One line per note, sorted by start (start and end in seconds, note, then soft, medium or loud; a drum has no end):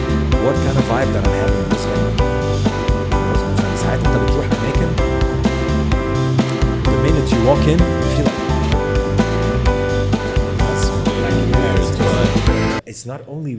0.00 0.18 C4 medium
0.00 0.18 E4 medium
0.00 0.18 G4 medium
0.00 0.18 C5 medium
0.08 0.36 D2 medium
0.08 closed hi-hat medium
0.31 0.65 C4 medium
0.31 0.65 E4 medium
0.31 0.65 G4 medium
0.31 0.65 C5 medium
0.31 kick medium
0.31 closed hi-hat medium
0.55 0.67 E2 medium
0.55 closed hi-hat medium
0.66 0.94 C2 medium
0.66 closed hi-hat soft
0.77 1.11 C4 medium
0.77 1.11 E4 medium
0.77 1.11 G4 medium
0.77 1.11 C5 medium
0.77 snare loud
0.77 closed hi-hat medium
1.01 1.20 F#1 medium
1.01 closed hi-hat medium
1.25 1.44 G1 medium
1.25 1.91 G2 medium
1.25 1.58 B3 medium
1.25 1.58 D4 medium
1.25 1.58 G4 medium
1.25 1.58 B4 medium
1.25 kick medium
1.25 closed hi-hat medium
1.48 kick medium
1.48 closed hi-hat medium
1.60 1.88 G1 medium
1.70 2.04 B3 medium
1.70 2.04 D4 medium
1.70 2.05 G4 medium
1.70 2.05 B4 medium
1.70 snare loud
1.70 closed hi-hat medium
1.84 closed hi-hat soft
1.95 2.14 A1 medium
1.95 closed hi-hat medium
2.18 2.52 B3 medium
2.18 2.52 D4 medium
2.18 2.52 G4 medium
2.18 2.52 B4 medium
2.18 kick medium
2.18 closed hi-hat medium
2.41 2.79 G1 medium
2.41 closed hi-hat medium
2.53 closed hi-hat soft
2.65 2.98 B3 medium
2.65 2.98 D4 medium
2.65 2.98 G4 medium
2.65 2.71 A4 medium
2.65 snare loud
2.65 closed hi-hat medium
2.72 3.02 B4 medium
2.77 snare soft
2.88 3.07 F#1 medium
2.88 kick medium
2.88 closed hi-hat medium
3.11 3.30 G1 loud
3.11 3.78 G2 medium
3.11 3.45 B3 medium
3.11 3.45 D4 medium
3.11 3.45 G4 medium
3.11 3.45 B4 medium
3.11 kick medium
3.11 closed hi-hat medium
3.35 kick medium
3.35 closed hi-hat medium
3.46 3.74 G1 medium
3.57 3.91 B3 medium
3.57 3.91 D4 medium
3.57 3.91 G4 medium
3.57 3.64 A#4 medium
3.57 snare loud
3.57 closed hi-hat medium
3.64 3.94 B4 medium
3.81 4.00 A1 medium
3.81 closed hi-hat medium
4.04 4.23 B1 medium
4.04 4.38 B3 medium
4.04 4.38 D4 medium
4.04 4.38 G4 medium
4.04 4.38 B4 medium
4.04 kick medium
4.04 closed hi-hat medium
4.28 4.66 G1 medium
4.28 kick medium
4.28 closed hi-hat medium
4.51 4.84 B3 medium
4.51 4.85 D4 medium
4.51 4.85 G4 medium
4.51 4.57 A#4 medium
4.51 snare loud
4.51 closed hi-hat medium
4.58 4.88 B4 medium
4.74 4.93 B1 medium
4.74 kick medium
4.74 closed hi-hat medium
4.98 5.17 C2 medium
4.98 5.64 C3 medium
4.98 5.31 C4 medium
4.98 5.31 E4 medium
4.98 5.32 G4 medium
4.98 5.32 C5 medium
4.98 kick medium
4.98 closed hi-hat medium
5.21 kick medium
5.21 closed hi-hat medium
5.32 5.61 C2 medium
5.44 5.78 C4 medium
5.44 5.78 E4 medium
5.44 5.78 G4 medium
5.44 5.79 C5 medium
5.44 snare loud
5.44 closed hi-hat medium
5.57 closed hi-hat soft
5.68 5.87 D2 medium
5.68 closed hi-hat medium
5.91 6.10 G1 medium
5.91 6.25 C4 medium
5.91 5.97 D#4 medium
5.91 6.25 G4 medium
5.91 6.25 C5 medium
5.91 kick medium
5.91 closed hi-hat medium
5.97 6.28 E4 medium
6.14 6.52 C3 medium
6.14 closed hi-hat medium
6.38 6.72 C4 medium
6.38 6.72 E4 medium
6.38 6.72 G4 medium
6.38 6.72 C5 medium
6.38 snare loud
6.38 closed hi-hat medium
6.51 snare soft
6.61 6.80 B1 medium
6.61 kick medium
6.61 closed hi-hat medium
6.85 7.04 C2 medium
6.85 7.52 C3 medium
6.85 7.19 C4 medium
6.85 7.19 E4 medium
6.85 7.19 G4 medium
6.85 7.19 C5 medium
6.85 kick medium
6.85 closed hi-hat medium
7.08 kick medium
7.08 closed hi-hat medium
7.20 7.48 C2 medium
7.31 7.65 C4 medium
7.31 7.66 E4 medium
7.31 7.66 G4 medium
7.31 7.66 C5 medium
7.31 snare loud
7.31 closed hi-hat medium
7.43 closed hi-hat soft
7.55 7.74 D2 medium
7.55 closed hi-hat medium
7.78 7.97 E2 medium
7.78 8.12 C4 medium
7.78 8.12 E4 medium
7.78 8.12 G4 medium
7.78 8.13 C5 medium
7.78 kick medium
7.78 closed hi-hat medium
8.02 8.21 C2 medium
8.02 8.13 D5 medium
8.02 closed hi-hat medium
8.15 8.25 E5 medium
8.26 8.59 C4 medium
8.26 8.59 E4 medium
8.26 8.59 G4 medium
8.26 8.59 C5 medium
8.26 8.48 G5 medium
8.26 snare loud
8.26 closed hi-hat medium
8.37 muted fingered electric bass stroke soft
8.37 snare soft
8.48 8.67 D2 medium
8.48 8.71 A5 medium
8.48 closed hi-hat medium
8.62 snare soft
8.72 8.91 G1 medium
8.72 9.39 G2 medium
8.72 9.06 B3 medium
8.72 9.06 D4 medium
8.72 9.06 G4 medium
8.72 8.78 A4 medium
8.72 kick medium
8.72 closed hi-hat medium
8.79 9.09 B4 medium
8.95 kick medium
8.95 closed hi-hat medium
9.07 9.16 G1 medium
9.18 9.47 A1 medium
9.18 9.52 B3 medium
9.18 9.53 D4 medium
9.18 9.53 G4 medium
9.18 9.53 B4 medium
9.18 snare loud
9.18 closed hi-hat medium
9.30 closed hi-hat medium
9.42 closed hi-hat medium
9.53 9.63 B1 medium
9.65 9.85 G1 medium
9.65 9.99 B3 medium
9.65 9.99 D4 medium
9.65 9.99 G4 medium
9.65 10.00 B4 medium
9.65 kick medium
9.65 closed hi-hat medium
9.89 10.27 G1 medium
9.89 closed hi-hat medium
10.13 10.46 B3 medium
10.13 10.46 D4 medium
10.13 10.46 G4 medium
10.13 10.19 A4 medium
10.13 snare loud
10.13 closed hi-hat medium
10.19 10.49 B4 medium
10.25 snare soft
10.36 10.55 F#1 medium
10.36 kick medium
10.36 closed hi-hat medium
10.59 10.78 G1 loud
10.59 11.26 G2 medium
10.59 10.93 B3 medium
10.59 10.93 D4 medium
10.59 10.93 G4 medium
10.59 10.93 B4 medium
10.59 kick medium
10.59 closed hi-hat medium
10.83 kick medium
10.83 closed hi-hat medium
10.95 11.23 G1 medium
11.05 11.40 B3 medium
11.05 11.40 D4 medium
11.05 11.40 G4 medium
11.05 11.40 B4 medium
11.05 snare loud
11.05 closed hi-hat medium
11.19 closed hi-hat soft
11.30 11.49 A1 medium
11.30 closed hi-hat medium
11.52 11.63 B1 medium
11.52 11.86 B3 medium
11.52 11.86 D4 medium
11.52 11.87 G4 medium
11.52 11.87 B4 medium
11.52 kick medium
11.52 closed hi-hat medium
11.64 11.74 G1 medium
11.77 kick medium
11.77 closed hi-hat medium
11.88 12.07 G1 medium
11.99 12.33 B3 medium
11.99 12.33 D4 medium
11.99 12.33 G4 medium
11.99 12.06 A4 medium
11.99 snare medium
12.06 12.36 B4 medium
12.12 12.21 A1 medium
12.12 snare medium
12.23 12.42 G#1 medium
12.23 snare medium
12.35 snare medium
12.46 12.65 A1 medium
12.46 12.79 A2 medium
12.46 12.79 C4 medium
12.46 12.79 E4 medium
12.46 12.79 A4 medium
12.46 12.53 B4 medium
12.46 kick loud
12.46 crash medium
12.54 12.79 C5 medium
12.70 closed hi-hat medium